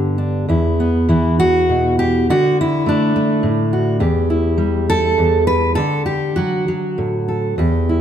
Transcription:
Already playing: G2 D3 B3 D4 G4
0.18 D4
0.48 E2 E4
0.80 B3
1.09 E3 E4
1.40 F#4
1.69 B2
1.99 G4
2.30 D3 F#4
2.61 E4
2.86 A3 D4
3.16 A3
3.43 A2
3.73 F#4
4.00 E2 G4
4.30 E4
4.58 G3
4.90 A4
5.18 E2
5.47 B4
5.75 D3 A4
6.06 G4
6.36 F#3 F#4
6.68 F#3
6.98 A2
7.28 A4
7.58 E2 G4
7.89 E4

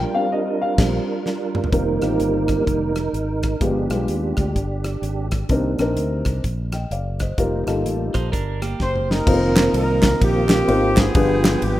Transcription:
Already playing: G3 D4 F4 A#4 G5
0.13 G3 C4 D4 F5
0.32 D#5
0.62 F5
0.78 A#1 G3 C4 D4, kick, snare, crash
1.26 snare
1.55 mid tom
1.64 floor tom
1.72 F1 D#3 G3 A#3 C4 D#4 F4 A#4, kick, closed hi-hat
2.01 A1 C4 D#4 F4 G4, cross-stick, closed hi-hat
2.19 G1, closed hi-hat
2.48 kick, cross-stick, closed hi-hat
2.65 F1 D#3 G3 A#3 D#4 A#4, kick, closed hi-hat
2.96 cross-stick, closed hi-hat
3.13 G#1, closed hi-hat
3.43 kick, cross-stick, closed hi-hat
3.60 G1 G2 F3 G#3 B3 D4 F4 G4, kick, closed hi-hat
3.90 B1 G#3 B3 F4 G4, cross-stick, closed hi-hat
4.08 D#2, closed hi-hat
4.37 D2, kick, cross-stick, closed hi-hat
4.56 G1, kick, closed hi-hat
4.84 cross-stick, closed hi-hat
5.02 G#1, closed hi-hat
5.31 kick, cross-stick, closed hi-hat
5.49 C2 C3 D#3 A#3 C4 D4 D#4 A#4, kick, closed hi-hat
5.79 A#1 C4 D4 D#4 A#4, cross-stick, closed hi-hat
5.96 D2, closed hi-hat
6.25 C2, kick, cross-stick, closed hi-hat
6.44 A#1, kick, closed hi-hat
6.72 D#5 G5, cross-stick, closed hi-hat
6.91 F#1 D5 F5, closed hi-hat
7.20 C5 D#5, kick, cross-stick, closed hi-hat
7.38 F1 G3 A#3 D#4 F4 G4 A#4, kick, closed hi-hat
7.66 G1 D#4 F4 G4 A4, cross-stick, closed hi-hat
7.84 A1, closed hi-hat
8.14 A#1 D#4 C5, kick, cross-stick, closed hi-hat
8.32 G1 D4 A#4, kick, closed hi-hat
8.62 A#3 G4, cross-stick, closed hi-hat
8.80 F#1 C5, kick, snare
8.96 mid tom
9.10 D#4 A#4, snare
9.26 F1 D#3 A#3 C4 D#4 F4 A4 C5, kick, crash
9.32 A#4
9.56 snare, clap, ride
9.73 C2 D#4 A#4, ride
10.02 kick, snare, clap, ride
10.21 A#1 A#3 D#4 G4, kick, ride
10.49 snare, clap, ride
10.67 G#1 C4 D#4 F4 A#4 C5, ride
10.96 B3 F4 G#4, kick, snare, clap, ride
11.14 G1 G2 F3 G3 B3 D4 F4 G#4 B4 G5, kick, ride
11.44 snare, clap, ride
11.62 G#1 G4, ride

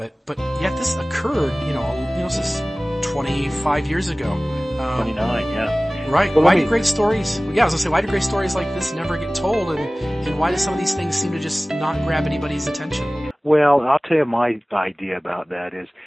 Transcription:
0.37 C2 C3 G3 C4 E4 C5
0.63 C4 E4 C5
0.85 E2
1.33 D2 C3 G3 C4 E4 C5 D5
1.60 C4 E4 C5
1.81 C2 G3 C4 E5
1.85 E4 C5
2.08 C4 E4 C5
2.29 B1 B2 E3 G3 E5
2.34 B3 D4 G4
2.55 D5
2.78 A1 B4
3.26 B1 B2 E3 G3 B3 D4 G4
3.51 G3 B3 D4 G4
3.74 C2 G3 B3 D4 G4
4.23 D2 D3 F#3 C4 D4 A4 C5
4.48 C4 D4 A4
4.71 C2
5.18 B1 D3 F#3 C4 D4 A4 D5
5.42 C4 D4 A4
5.65 A1 F#3 C4 D4 A4 E5
5.90 C4 D4 A4 D5
6.14 G1 G2 D3 G3 B3 D4 G4
6.64 G1
7.10 A1 G2 D3 G3 B3 D4 G4
7.35 G3 B3 D4 G4
7.59 B1 G3 B3 D4 G4
8.07 C2 C3 G3 C4 E4 G4
8.32 C3 G3 C4 E4 G4
8.55 C3 G3 C4 E4 G4 D5
8.80 C4 E4 G4 C5
9.03 G1 G3 C4 E4 G4 D5
9.28 C4 E4 G4
9.53 C5
9.76 C4 E4 G4 B4
10.01 B1 B2 E3 G3 B3 D4 G4
10.25 B2 E3 G3 B3 D4 G4 B4
10.48 B2 E3 G3 B3 D4 G4
10.73 G3 B3 D4 G4
10.97 G2 G3 B3 D4 G4
11.21 G3 B3 D4 G4
11.69 G3 B3 D4 G4 E5
11.93 D2 D3 F#3 C4 D4 A4
12.18 D3 F#3 C4 D4 A4
12.41 D3 F#3 C4 D4 A4
12.66 C4 D4 A4 D5
12.90 B1 F#3 C4 D4 A4 C5
13.15 C4 D4 A4
13.28 B4

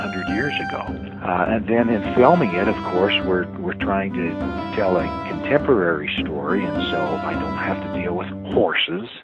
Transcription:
Already playing: G2 F6
0.00 F5 F6
0.27 G5 G6, frame drum
0.57 frame drum
0.87 G2, frame drum
1.46 frame drum
1.76 B3 B4
1.89 D4 D5
2.04 F4 F5, frame drum
2.33 E4 E5
2.50 F4 F5
2.63 E4 E5, frame drum
2.95 D4
3.22 frame drum
3.81 frame drum
4.10 B3 B4
4.26 D4 D5
4.41 F4 F5, frame drum
4.56 E4 E5
4.85 F4 F5
4.99 E4 E5, frame drum
5.30 D4 D5
5.59 G2, frame drum
6.17 frame drum
6.46 B3 B4 B5
6.61 D4 D5
6.75 F4 F5, frame drum
7.05 E4 E5
7.17 F5
7.21 F4
7.33 E4 E5, frame drum
7.63 D5
7.67 D4
7.93 frame drum
8.52 frame drum

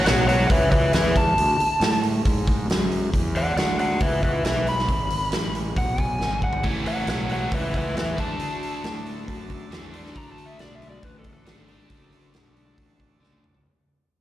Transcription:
0.06 B1 C#5 F#5, snare, open hi-hat
0.28 C#5 F#5, open hi-hat
0.50 C#2 B4 E5, kick, open hi-hat
0.72 B4 E5, kick, open hi-hat
0.93 E2 B4 E5, snare, open hi-hat
1.16 A5, kick, open hi-hat
1.38 D2, open hi-hat
1.60 muted fingered electric bass stroke, open hi-hat
1.80 A2, snare, open hi-hat
2.03 open hi-hat
2.25 G#2, kick, open hi-hat
2.47 kick, open hi-hat
2.68 F#2, snare, open hi-hat
2.92 open hi-hat
3.13 E2, kick, open hi-hat
3.35 D5 F#5, open hi-hat
3.56 D2 D5 F#5, snare, open hi-hat
3.79 D5 F#5, open hi-hat
4.00 C#2 B4 E5, kick, open hi-hat
4.23 B4 E5, kick, open hi-hat
4.44 B1 B4 E5, snare, open hi-hat
4.67 B5, open hi-hat
4.79 snare
4.89 G#1, kick, open hi-hat
5.10 open hi-hat
5.32 A1, snare, open hi-hat
5.55 open hi-hat
5.76 B1 F#5, kick, open hi-hat
5.98 G#5, kick, open hi-hat
6.20 G#1, snare
6.42 F#5, kick
6.53 floor tom
6.62 A1 A2 E3 C#4 E4 A4 C#5, kick, open hi-hat
6.67 A3
6.86 C#5 F#5, open hi-hat
7.07 B1 C#5 F#5, snare, open hi-hat
7.29 C#5 F#5, open hi-hat
7.51 C#2 B4 E5, kick, open hi-hat
7.74 B4 E5, kick, open hi-hat
7.95 E2 B4 E5, snare, open hi-hat
8.17 D3 A3 D4 F#4 A4 D5 A5, kick, open hi-hat
8.39 D2, open hi-hat
8.63 open hi-hat
8.84 A2, snare, open hi-hat
9.06 open hi-hat
9.27 F#2, kick, open hi-hat
9.50 kick, open hi-hat
9.71 E2 D3 A3 D4, snare, open hi-hat
9.93 D3 A3 D4, open hi-hat
10.06 snare
10.16 D2 A#5, kick, open hi-hat
10.32 A5
10.38 open hi-hat
10.46 E5
10.59 B1 D5, snare, open hi-hat
10.75 E5
10.82 open hi-hat
10.90 D5
11.03 A1 B4, kick, open hi-hat
11.19 A4
11.24 kick, open hi-hat
11.33 A4
11.45 G#1 D3 A3 D4, snare, open hi-hat
11.65 D3 D4 F#4 A4 D5, open hi-hat
11.69 A3 D4
11.90 F#1, kick, open hi-hat
12.12 open hi-hat
12.33 B1, snare, open hi-hat
12.57 open hi-hat
12.78 A1, kick, open hi-hat
13.00 kick, open hi-hat
13.20 C#2 D3 A3 D4, snare
13.33 high tom
13.44 mid tom
13.54 floor tom

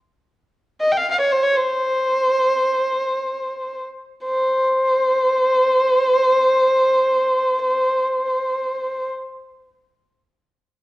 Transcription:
0.81 D#5
0.92 G5
0.97 F5
1.11 F5
1.21 C#5
1.32 C5
1.43 C#5
1.57 C5
4.25 C5

